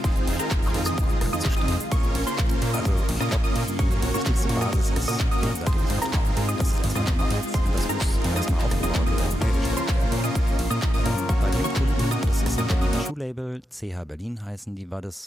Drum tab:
CC |----------------|----------------|----------------|----------------|
RD |----------------|x-x-x-x-x-x-x-x-|x-x-x-x-x-x-x-x-|x-x-x-x-x-x-x-x-|
HH |xxoxxxo-xxo-xxo-|xxoxxxoxxxo-xxo-|xxoxxxoxxxoxxxo-|xxoxxxo-xxoxxxo-|
SH |xx-xxx-xxx-xxx-x|xx-xxx-xxx-xxx-x|xx-xxx-xxx-xxx-x|xx-xxx-xxx-xxx-x|
CP |----x-------x---|----x-------x---|----x-------x---|----x-------x---|
SD |-------r--r-----|-----------r----|-------r--r-----|-----------r----|
BD |o---o---o---o---|o---o---o---o---|o---o---o---o---|o---o---o---o---|

CC |----------------|x---------------|----------------|
RD |x-x-x-x-x-x-x-x-|x-x-x-x-x-x-x-x-|x-x-x-x-x-x-x-x-|
HH |xxoxxxoxxxoxxxo-|xxoxxxoxxxo-xxo-|xxoxxxoxxxoxxxo-|
SH |xx-xxx-xxx-xxx-x|xx-xxx-xxx-xxx-x|xx-xxx-xxx-xxx-x|
CP |----x----x--x---|----x-------x---|----x-------x---|
SD |-------r--r-----|-----------r----|-------r--r-----|
BD |o---o---o---o---|o---o---o---o---|o---o---o---o---|